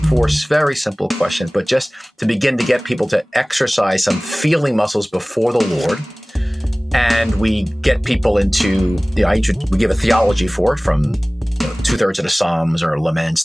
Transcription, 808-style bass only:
0.00 0.16 A#1 loud
0.17 0.35 D2 loud
6.35 6.63 D2 loud
6.64 6.90 D2 loud
6.92 7.22 D2 loud
7.20 7.29 F2 loud
7.29 7.83 D2 loud
7.85 8.06 D2 loud
8.04 8.14 D3 loud
8.14 8.40 D2 loud
8.42 8.78 D2 loud
8.79 8.97 D2 loud
8.98 9.16 D2 loud
9.16 9.35 D2 loud
9.35 9.56 A#1 loud
9.54 9.64 D3 loud
9.64 9.90 A#1 loud
9.92 10.28 D2 loud
10.29 10.83 A#1 loud
10.85 11.06 A#1 loud
11.04 11.14 A#2 loud
11.14 11.40 A#1 loud
11.42 11.78 A#1 loud
11.79 11.96 A#1 loud

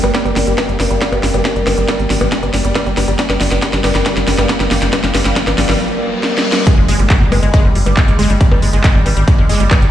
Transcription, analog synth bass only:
0.04 0.11 G1 medium
0.25 0.33 G1 medium
0.36 0.44 G1 loud
0.47 0.55 G1 loud
0.69 0.77 G1 medium
0.80 0.87 G1 medium
0.91 0.98 G1 medium
1.12 1.20 G1 medium
1.23 1.31 G1 loud
1.34 1.42 G1 medium
1.56 1.64 G1 medium
1.67 1.74 G1 loud
1.78 1.85 G1 loud
1.99 2.07 G#1 medium
2.10 2.18 G#1 loud
2.21 2.29 G#1 loud
2.43 2.50 G1 medium
2.54 2.61 G1 medium
2.64 2.72 G1 medium
2.86 2.94 G1 medium
2.97 3.05 G1 loud
3.08 3.16 G1 medium
3.30 3.37 G1 medium
3.41 3.48 G1 loud
3.52 3.59 G1 medium
3.73 3.81 G1 medium
3.84 3.92 G1 loud
3.95 4.03 G1 loud
4.17 4.24 G1 medium
4.28 4.35 G1 medium
4.38 4.46 G1 loud
4.60 4.68 G1 medium
4.71 4.79 G1 loud
4.82 4.90 G1 medium
5.04 5.11 G1 medium
5.15 5.22 G1 loud
5.25 5.33 G1 medium
5.47 5.55 G#1 medium
5.58 5.66 G#1 loud
5.69 5.77 G#1 loud
6.78 6.85 G1 medium
6.88 6.96 G1 loud
6.99 7.07 G1 loud
7.21 7.29 G1 medium
7.32 7.40 G1 loud
7.43 7.50 G1 loud
7.65 7.72 G1 medium
7.75 7.83 G1 loud
7.86 7.94 G1 medium
8.08 8.16 G1 medium
8.19 8.27 G1 loud
8.30 8.37 G1 medium
8.52 8.59 G1 medium
8.62 8.70 G1 loud
8.73 8.81 G1 loud
8.95 9.03 G#1 medium
9.06 9.14 G#1 loud
9.17 9.24 G#1 loud
9.38 9.46 G1 medium
9.49 9.57 G1 loud
9.60 9.68 G1 loud
9.82 9.90 G1 medium

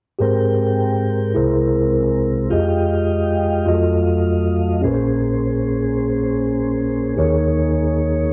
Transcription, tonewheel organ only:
0.21 2.49 G#3 soft
0.21 1.36 C4 soft
0.21 2.51 A#4 soft
0.21 1.36 G5 soft
1.37 2.52 C4 soft
1.37 2.52 E4 soft
2.50 3.66 G#3 soft
2.50 4.82 D#5 soft
2.50 4.82 F5 soft
2.50 3.67 G5 soft
3.69 4.84 F#3 soft
3.69 4.84 A3 soft
4.84 8.30 A#3 soft
4.84 7.15 C#4 soft
4.84 8.30 G#4 soft
4.84 7.14 C5 medium
7.18 8.32 D#4 soft
7.18 8.32 C#5 medium

